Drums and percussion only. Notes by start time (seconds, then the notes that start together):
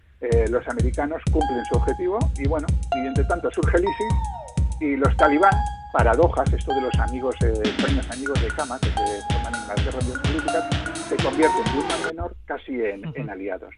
0.32 kick, closed hi-hat
0.47 closed hi-hat
0.70 closed hi-hat
0.80 kick, closed hi-hat
0.94 closed hi-hat
1.27 kick, closed hi-hat
1.41 closed hi-hat
1.65 closed hi-hat
1.74 kick, closed hi-hat
1.88 closed hi-hat
2.21 kick, closed hi-hat
2.36 closed hi-hat
2.45 kick
2.59 closed hi-hat
2.68 kick, closed hi-hat
2.83 closed hi-hat
3.16 kick, closed hi-hat
3.30 closed hi-hat
3.54 closed hi-hat
3.63 kick, closed hi-hat
3.77 closed hi-hat
4.01 closed hi-hat
4.10 kick, closed hi-hat
4.25 closed hi-hat
4.48 closed hi-hat
4.57 kick, closed hi-hat
4.72 closed hi-hat
5.05 kick, closed hi-hat
5.19 closed hi-hat
5.43 closed hi-hat
5.52 kick, closed hi-hat
5.66 closed hi-hat
5.99 kick, closed hi-hat
6.14 closed hi-hat
6.23 kick
6.37 closed hi-hat
6.46 kick, closed hi-hat
6.61 closed hi-hat
6.94 kick, closed hi-hat
7.08 closed hi-hat
7.32 closed hi-hat
7.41 kick, closed hi-hat
7.55 closed hi-hat
7.65 snare
7.79 snare, closed hi-hat
7.88 kick, snare, closed hi-hat
8.03 closed hi-hat
8.12 open hi-hat
8.26 closed hi-hat, high woodblock
8.35 kick, snare, closed hi-hat
8.50 closed hi-hat, high woodblock
8.59 open hi-hat
8.83 kick, snare, closed hi-hat
8.97 closed hi-hat
9.06 open hi-hat
9.21 closed hi-hat
9.30 kick, snare, closed hi-hat
9.44 closed hi-hat
9.54 open hi-hat, high woodblock
9.77 kick, snare, closed hi-hat
9.92 closed hi-hat
10.01 kick, open hi-hat
10.15 closed hi-hat, high woodblock
10.24 kick, snare, closed hi-hat
10.39 closed hi-hat, high woodblock
10.48 open hi-hat
10.72 kick, snare, closed hi-hat
10.86 closed hi-hat, high woodblock
10.95 open hi-hat
11.10 closed hi-hat
11.19 kick, snare, closed hi-hat
11.33 closed hi-hat
11.43 open hi-hat
11.57 closed hi-hat
11.66 kick, snare, closed hi-hat
11.80 closed hi-hat
11.90 snare, open hi-hat
12.04 closed hi-hat, high woodblock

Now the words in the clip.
Eh, los americanos cumplen su objetivo y bueno, y entre tanto surge el ISIS y los talibán, paradojas, esto de los amigos, eh, extraños amigos de Kama que se forman en las guerras políticas, se convierten de un mal menor casi en, aliados.